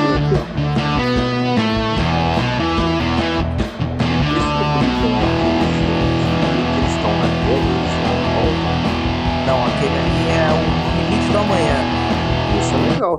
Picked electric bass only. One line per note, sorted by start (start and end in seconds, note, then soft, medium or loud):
0.00 0.13 D3 loud
0.15 0.34 D2 medium
0.56 0.74 D2 medium
0.76 0.95 D2 medium
0.96 1.52 B2 medium
1.57 1.94 A2 loud
1.97 2.35 E1 medium
2.38 2.57 B1 loud
2.59 2.96 E2 medium
2.99 3.17 E1 loud
3.19 3.37 E2 loud
3.38 3.57 E1 medium
3.79 3.98 E1 medium
4.00 4.18 E1 loud
4.19 4.76 D2 loud
4.80 5.18 B1 medium
5.21 5.34 E1 medium
5.41 5.54 E1 medium
5.61 5.74 E1 medium
5.81 5.94 E1 medium
6.01 6.15 E1 medium
6.22 6.35 E1 medium
6.42 6.55 D2 medium
6.63 6.76 E1 medium
6.82 6.95 E1 medium
7.03 7.16 E1 medium
7.23 7.36 E1 medium
7.43 7.56 E1 medium
7.63 7.76 E1 medium
7.84 7.97 E1 medium
8.05 8.18 E1 medium
8.25 8.38 E1 loud
8.44 8.57 E1 medium
8.65 8.78 E1 medium
8.87 9.00 E1 medium
9.05 9.18 E1 medium
9.26 9.39 E1 medium
9.47 9.60 E1 medium
9.69 9.81 D2 medium
9.88 10.01 E1 medium
10.07 10.20 E1 medium
10.28 10.41 E1 medium
10.48 10.61 E1 medium
10.68 10.81 E1 medium
10.88 11.01 E1 medium
11.09 11.22 E1 medium
11.29 11.42 E1 medium
11.50 11.63 E1 medium
11.69 11.82 E1 medium
11.92 12.04 E1 medium
12.11 12.24 E1 medium
12.29 12.43 E1 medium
12.50 12.63 E1 loud
12.71 12.84 E1 medium
12.89 13.01 D2 medium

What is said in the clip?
mesmo. Enfim, cara, aquele cachorro. Esse Oblivion é aquele filme que, que eles estão na guerra, eles vão e voltam? Não, aquele ali é o No Limite do Amanhã. Esse é legal